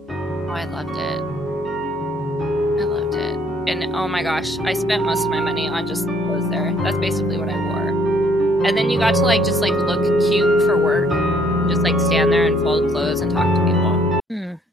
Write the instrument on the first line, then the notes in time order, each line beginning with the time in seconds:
harp
Already playing: F3 B3 C#4 F4 A#4 C#5
0.08 F#1 F#2 D#4 D#5
0.27 D#3
0.48 A#3 F#4 F#5
0.69 C#4
0.87 A#3 C#5 C#6
1.08 D#3
1.27 C#3
1.46 D#3
1.65 A#3 A#4 A#5
1.83 C#4
2.00 D#3
2.19 C#3
2.39 D#1 D#2 G#4 G#5
2.59 D#3
2.76 A#3
2.95 C#4
3.12 D#4 F#4 F#5
3.31 C#4
3.47 A#3
3.66 C#4
3.84 D#4
4.03 C#4
4.21 D#3
4.41 A#2
4.58 A#1 A#2 G4 G5
4.78 G3
4.98 D4 A#4 A#5
5.18 F4
5.35 D4 F5 F6
5.54 G3
5.71 F3
5.89 G3
6.07 D4 D5 D6
6.24 F4
6.44 G3
6.62 F3
6.77 G1 G2 C5 C6
6.98 F3
7.14 G3
7.32 D4
7.51 F4 A#4 A#5
7.69 G4
7.87 F4
8.05 G4
8.23 F4
8.40 D4
8.59 F3 C5 C6
8.77 D3
8.95 F#1 F#2 C#5 C#6
9.14 F3
9.32 G#3
9.51 A#3
9.68 F4 D#5 D#6
9.85 G#4
10.04 A#4
10.23 G#4
10.39 F4 F5 F6
10.58 A#3
10.76 F3
10.93 C#3
11.10 D#1 D#2 D#5 D#6
11.31 F3
11.49 G#3
11.70 C#4
11.88 F4 C#5 C#6
12.06 G#4
12.26 F4
12.46 G#4
12.62 F4
12.83 C#4
13.01 F3
13.19 A#2
13.36 F#1 F#2 A4 A5
13.58 E3
13.73 G#3 B4 B5
13.93 C#4
14.11 E4 A4 A5